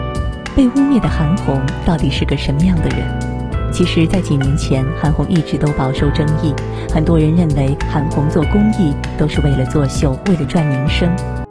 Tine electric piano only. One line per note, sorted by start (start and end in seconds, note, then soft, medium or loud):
0.00 0.11 B3 loud
0.00 0.12 B4 medium
0.00 0.12 D5 medium
0.00 0.13 F#5 medium
0.00 0.14 A5 loud
0.76 1.04 B3 medium
0.76 1.04 B4 medium
0.76 1.04 D5 medium
0.76 1.04 F#5 medium
0.76 1.05 A5 loud
1.05 2.56 B3 loud
1.05 2.57 B4 medium
1.05 2.57 D5 medium
1.05 2.58 F#5 medium
1.10 2.58 A5 loud
2.75 3.48 B3 medium
2.75 3.49 B4 medium
2.75 3.49 D5 medium
2.75 3.50 F#5 medium
2.81 3.51 A5 medium
3.50 5.01 A3 medium
3.50 5.02 E4 medium
3.50 5.03 G4 medium
3.50 5.03 B4 medium
3.55 5.04 C5 loud
5.66 5.94 A3 medium
5.66 5.94 E4 medium
5.66 5.94 G4 medium
5.66 5.95 B4 medium
5.66 5.95 C5 loud
5.96 7.46 A3 loud
5.96 7.47 E4 medium
5.96 7.47 G4 medium
5.96 7.48 B4 medium
6.01 7.49 C5 loud
8.12 8.39 A3 medium
8.12 8.39 E4 medium
8.12 8.40 G4 medium
8.12 8.40 B4 medium
8.12 8.40 C5 loud
8.41 9.91 B3 loud
8.41 9.92 B4 medium
8.41 9.93 D5 medium
8.41 9.93 F#5 medium
8.46 9.94 A5 loud
10.56 10.84 B3 medium
10.56 10.84 B4 medium
10.56 10.84 D5 medium
10.56 10.84 F#5 medium
10.56 10.85 A5 loud
10.85 11.45 B3 medium
10.85 11.45 B4 medium
10.85 11.45 D5 medium
10.85 11.45 F#5 medium
10.90 11.45 A5 loud